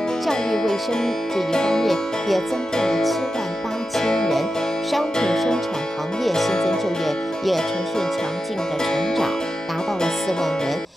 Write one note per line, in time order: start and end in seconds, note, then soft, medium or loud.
0.07 0.29 E3 medium
0.07 0.30 G#3 medium
0.07 0.31 B3 medium
0.07 0.30 E4 medium
0.30 0.68 A2 medium
0.30 0.68 E3 medium
0.30 0.68 A3 medium
0.30 0.68 C#4 medium
0.30 0.67 E4 medium
0.68 0.91 A3 medium
0.68 0.91 C#4 medium
0.68 0.91 E4 medium
0.91 1.28 E3 medium
0.91 1.29 A3 medium
0.91 1.29 C#4 medium
0.91 1.28 E4 medium
1.30 1.52 A3 soft
1.30 1.52 C#4 medium
1.30 1.52 E4 medium
1.52 1.90 A2 medium
1.52 1.90 E3 medium
1.52 1.90 A3 medium
1.52 1.90 C#4 loud
1.52 1.89 E4 medium
1.90 2.12 A3 medium
1.90 2.12 C#4 medium
1.90 2.12 E4 medium
2.12 2.50 E3 medium
2.12 2.50 A3 medium
2.12 2.50 C#4 medium
2.12 2.49 E4 medium
2.50 2.72 A3 soft
2.50 2.72 C#4 medium
2.50 2.73 E4 medium
2.72 3.10 A2 medium
2.72 3.10 E3 medium
2.72 3.10 A3 medium
2.72 3.10 C#4 medium
2.72 3.10 E4 medium
3.11 3.33 A3 soft
3.11 3.33 C#4 medium
3.11 3.33 E4 medium
3.33 3.71 E3 medium
3.33 3.71 A3 medium
3.33 3.70 C#4 medium
3.33 3.69 E4 medium
3.71 3.93 A3 soft
3.71 3.94 C#4 soft
3.71 3.94 E4 medium
3.94 4.31 A2 medium
3.94 4.31 E3 medium
3.94 4.32 A3 medium
3.94 4.31 C#4 loud
3.94 4.30 E4 medium
4.31 4.54 A3 soft
4.31 4.54 C#4 medium
4.31 4.54 E4 medium
4.55 4.92 E3 medium
4.55 4.91 A3 medium
4.55 4.91 C#4 medium
4.55 4.90 E4 medium
4.91 5.14 A3 soft
4.91 5.14 C#4 medium
4.91 5.14 E4 medium
5.14 5.52 A2 medium
5.14 5.52 E3 medium
5.14 5.52 A3 medium
5.14 5.51 C#4 medium
5.14 5.49 E4 medium
5.51 5.73 A3 medium
5.51 5.73 C#4 medium
5.51 5.74 E4 medium
5.73 6.12 E3 medium
5.73 6.12 A3 medium
5.73 6.12 C#4 medium
5.73 6.11 E4 medium
6.12 6.34 A3 soft
6.12 6.35 C#4 medium
6.12 6.34 E4 medium
6.34 6.73 A2 medium
6.34 6.73 E3 medium
6.34 6.73 A3 medium
6.34 6.72 C#4 medium
6.34 6.71 E4 loud
6.73 6.93 A3 soft
6.73 6.95 C#4 medium
6.73 6.95 E4 medium
6.95 7.33 E3 medium
6.95 7.33 A3 medium
6.95 7.32 C#4 medium
6.95 7.31 E4 medium
7.32 7.56 A3 medium
7.32 7.57 C#4 soft
7.32 7.56 E4 medium
7.57 7.95 A2 medium
7.57 7.95 E3 medium
7.57 7.95 A3 medium
7.57 7.95 C#4 medium
7.57 7.93 E4 medium
7.95 8.18 A3 soft
7.95 8.18 C#4 medium
7.95 8.18 E4 medium
8.18 8.56 E3 medium
8.18 8.56 A3 medium
8.18 8.56 C#4 medium
8.18 8.56 E4 medium
8.57 8.78 A3 soft
8.57 8.79 C#4 medium
8.57 8.79 E4 medium
8.79 9.16 A2 medium
8.79 9.17 E3 medium
8.79 9.17 A3 medium
8.79 9.17 C#4 medium
8.79 9.16 E4 medium
9.17 9.39 A3 medium
9.17 9.40 C#4 medium
9.17 9.40 E4 medium
9.40 9.77 E3 medium
9.40 9.78 A3 medium
9.40 9.78 C#4 medium
9.40 9.77 E4 medium
9.78 9.99 A3 soft
9.78 10.00 C#4 medium
9.78 10.00 E4 medium
10.00 10.37 A2 medium
10.00 10.38 E3 medium
10.00 10.38 A3 medium
10.00 10.37 C#4 medium
10.00 10.35 E4 loud
10.36 10.59 A3 medium
10.36 10.60 C#4 medium
10.36 10.60 E4 medium
10.59 10.85 E3 medium
10.59 10.85 A3 medium
10.59 10.85 C#4 medium
10.59 10.85 E4 medium